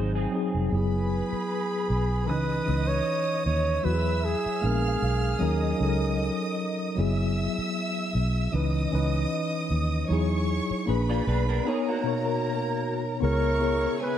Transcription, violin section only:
0.73 B4 B5
2.29 D#5 D#6
3.86 E5 E6
4.64 F5 F6
5.42 D#5 D#6
6.98 E5 E6
8.54 D#5 D#6
10.11 C#5 C#6
10.89 B4 B5
11.68 A#4 A#5
13.24 C#5 C#6
14.01 G#4 G#5

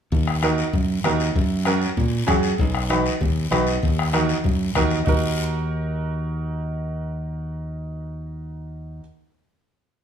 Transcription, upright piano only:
0.43 D#4 F#4 A#4
1.05 D#4 F#4 A#4
1.66 C#4 F#4 A#4
2.27 C#4 F#4 G#4
2.90 D#4 F#4 B4
3.51 D#4 F#4 B4
4.13 D#4 F#4 A#4
4.75 D#4 F#4 A#4
5.05 D#4 F#4 A#4

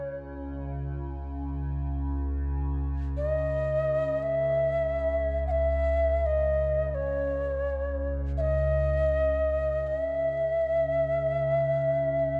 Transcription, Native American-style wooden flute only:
Already playing: C#5
3.17 D#5
4.23 E5
5.47 E5 F#5
6.26 D#5
6.95 C#5
8.38 D#5 E5
9.87 D#5
9.98 E5

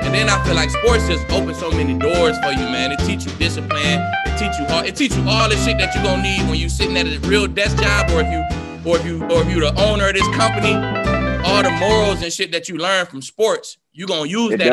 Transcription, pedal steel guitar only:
0.05 D5
0.31 C5
0.47 B4
0.74 D5
0.89 C5
2.01 E5
2.16 F5
2.43 G5
2.58 F5
3.71 D#5
3.86 F5
4.13 G5
4.29 F5
5.40 D#5
5.56 E5
5.82 F#5
5.98 G5
7.78 A4
7.87 C5
7.99 E5
8.09 F5
10.22 C6
10.32 B5
10.41 G5
10.54 F5
10.64 E5
10.74 G4
10.83 B4
10.95 E5
11.07 D5
11.14 E5
11.21 D5
11.27 C5
11.40 B4
11.50 C5
11.57 E5
11.64 G5
11.69 B5
11.82 A5
11.91 B5
12.02 G5

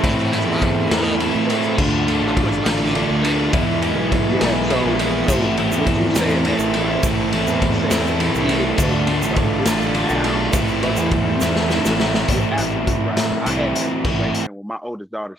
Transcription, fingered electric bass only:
0.04 A2
0.48 E2
0.91 E2
1.35 A2
1.79 D2
2.22 A1
2.66 A1
3.10 D2
3.54 E2
3.97 B1
4.42 B1
4.85 A#1
5.28 A1
5.72 E2
6.16 E2
6.59 A1
7.03 A1
7.48 E2
7.91 E2
8.35 C2
8.79 D2
9.23 A1
9.66 A1
10.10 B1
10.53 A1
10.98 E2
11.41 E2
11.86 A1
12.29 A1
12.59 A1
13.32 A2
13.47 C2
14.05 A1

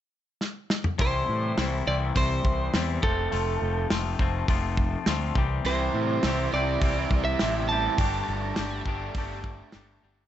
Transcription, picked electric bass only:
0.99 C2
1.29 A2
1.58 C2
1.87 C2
2.16 C2
2.44 C2
2.74 E2
3.03 F1
3.33 F1
3.62 F1
3.90 F1
4.19 F1
4.48 F1
5.07 D2
5.35 C2
5.65 C2
5.94 A2
6.24 C2
6.53 C2
6.81 C2
7.11 C2
7.41 A1
7.98 G1
8.28 G1
8.58 G1
8.86 G1
9.15 G1
9.75 G1
10.03 G1

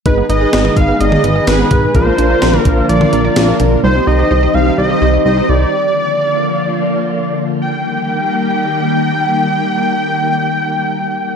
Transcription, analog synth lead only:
0.06 B4
0.29 D#5
0.76 F5
1.00 D#5
1.47 B4
1.95 C5
2.59 A#4
2.89 D5
3.84 C5
4.07 D#5
4.54 F5
4.78 D#5
5.26 D#5
5.49 D5
7.62 G5

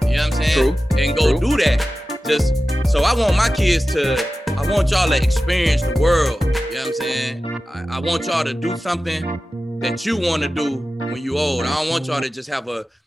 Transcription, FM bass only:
0.02 A#1
0.91 G#1
1.21 A#1
1.66 A#1
2.39 C2
3.28 A#1
3.58 C2
4.04 C2
4.47 G1
4.77 C2
5.66 A#1
5.96 C2
6.41 C2

